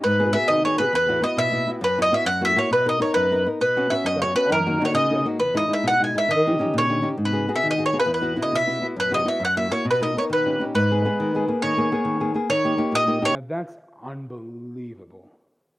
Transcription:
X:1
M:6/8
L:1/8
Q:3/8=135
K:B
V:1 name="Mandolin"
B2 e d c B | B2 d e2 z | B d e f e c | B d c B2 z |
B2 e d c B | A2 c d2 z | B d e f g e | d3 c2 z |
B2 e d c B | B2 d e2 z | B d e f e c | B d c B2 z |
[K:G#m] B6 | c4- c z | c3 d2 c |]
V:2 name="Nylon-string guitar"
G,, [B,FG] [B,FG] D, [B,FG] [B,FG] | E,, [B,EF] [B,EF] B,, [B,EF] [B,EF] | F,, [B,EF] [B,EF] F,, [A,EF] [A,EF] | B,, [B,DA] [B,DA] F,, [B,DA] [B,DA] |
B,, [B,CF] [B,CF] F,, [B,CF] [B,CF] | F,, [A,DF] [A,DF] C, [A,DF] [A,DF] | E,, [G,DE] [G,DE] B,, [G,DE] [G,DE] | D, [CD=G] [CDG] A,, [CDG] [CDG] |
G,, [B,FG] [B,FG] D, [B,FG] [B,FG] | E,, [B,EF] [B,EF] B,, [B,EF] [B,EF] | F,, [B,EF] [B,EF] F,, [A,EF] [A,EF] | B,, [B,DA] [B,DA] D, [CD=G] [CDG] |
[K:G#m] G,, [G,B,G] [G,B,G] D, [G,B,G] [A,B,G] | D, [A,B,G] [A,B,G] D, [A,B,G] [A,B,G] | D, [A,D=G] [A,DG] A,, [A,DG] [A,DG] |]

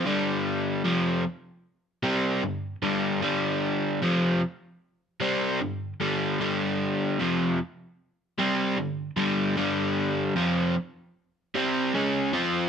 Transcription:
X:1
M:4/4
L:1/8
Q:1/4=76
K:Cdor
V:1 name="Overdriven electric guitar" clef=bass
[G,,D,G,]2 [F,,C,F,] z2 [C,G,C] [G,,D,] [G,,D,G,] | [G,,D,G,]2 [F,,C,F,] z2 [C,G,C] [G,,D,] [G,,D,G,] | [G,,D,G,]2 [F,,C,F,] z2 [C,G,C] [G,,D,] [G,,D,G,] | [G,,D,G,]2 [F,,C,F,] z2 [C,G,C] [^C,_A,^C] [F,=CF] |]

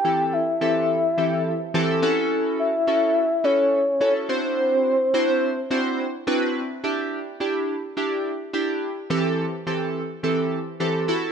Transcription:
X:1
M:4/4
L:1/8
Q:1/4=106
K:Ador
V:1 name="Soft synth lead"
g e e4- e z | z e3 ^c2 c =c- | c6 z2 | z8 |
z8 |]
V:2 name="Synth keys"
[E,CEGA] z [E,CEGA] z [E,CEGA] z [E,CEGA] [^CEFA]- | [^CEFA] z [CEFA] z [CEFA] z [CEFA] [=CDEFc]- | [CDEFc] z [CDEFc] z [CDEFc] z [CDEFB] z | [DEG] z [DEG] z [DEG] z [DEG] z |
[E,CGA] z [E,CGA] z [E,CGA] z [E,CGA] [EFA] |]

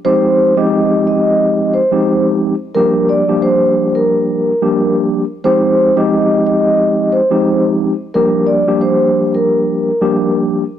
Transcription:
X:1
M:4/4
L:1/16
Q:"Swing 16ths" 1/4=89
K:Fdor
V:1 name="Vibraphone"
c3 e3 e4 c3 z3 | B2 d2 c3 B6 z3 | c3 e3 e4 c3 z3 | B2 d2 c3 B6 z3 |]
V:2 name="Tine electric piano"
[F,A,CEG]3 [F,A,CEG]6- [F,A,CEG] z [F,A,CEG]4 z | [F,G,B,DG]3 [F,G,B,DG]6- [F,G,B,DG] z [F,G,B,DG]4 z | [F,A,CEG]3 [F,A,CEG]6- [F,A,CEG] z [F,A,CEG]4 z | [F,G,B,DG]3 [F,G,B,DG]6- [F,G,B,DG] z [F,G,B,DG]4 z |]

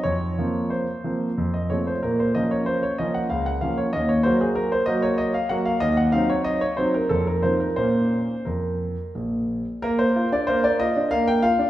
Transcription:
X:1
M:3/4
L:1/16
Q:1/4=93
K:Bbm
V:1 name="Grand piano"
d4 c4- c e d c | B c e d c d e g f g f d | e d c A B c e d e f g f | e g f d e d c B =A B c B |
c4 B4 z4 | [K:Bb] B c2 d c d e2 f g f2 |]
V:2 name="Grand piano"
F,,2 [F,B,C]4 [F,B,C]2 F,,2 [F,=A,C]2 | B,,2 [F,B,D]4 [F,B,D]2 D,,2 [F,B,D]2 | E,,2 [G,B,G]4 [G,B,G]4 [G,B,G]2 | E,,2 [G,CE]4 [G,CE]2 F,,2 [F,CE]2 |
[B,,B,D]4 F,,4 B,,,4 | [K:Bb] B, B, F D B, B, F D B, B, F D |]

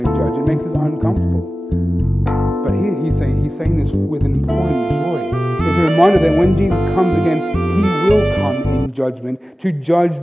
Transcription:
X:1
M:4/4
L:1/16
Q:1/4=108
K:Ddor
V:1 name="Alto saxophone"
z16 | z16 | F6 G2 A2 d4 z2 | F6 G2 A2 d4 z2 |]
V:2 name="Tine electric piano"
[B,EFA]16 | [B,DFA]16 | [B,FAe]12- [B,FAe]2 [B,EFG]2 | [B,DFA]12- [B,DFA]2 [B,DFA]2 |]
V:3 name="Fingered electric bass" clef=bass
D,,2 z D, z D, z A,, F,,2 z2 F,,2 ^F,,,2 | G,,,2 z G,, z2 G,,,3 z G,,,2 G,, z G,,, ^C,, | D,,2 z D, z2 B,,2 F,,2 z2 D,,2 ^F,,,2 | G,,,2 z G,, z2 F,,3 z G,,,2 G,, z G,,, B,,, |]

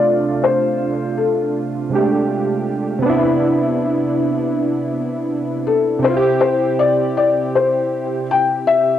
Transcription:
X:1
M:4/4
L:1/8
Q:"Swing 16ths" 1/4=80
K:C
V:1 name="Felt piano"
d c2 A4 z | z6 z A | c c d d c2 g e |]
V:2 name="Synth keys"
[C,A,DF]4- [C,A,DF] [C,_A,=A,DG]3 | [C,B,DE]8 | [C,CEFG]8 |]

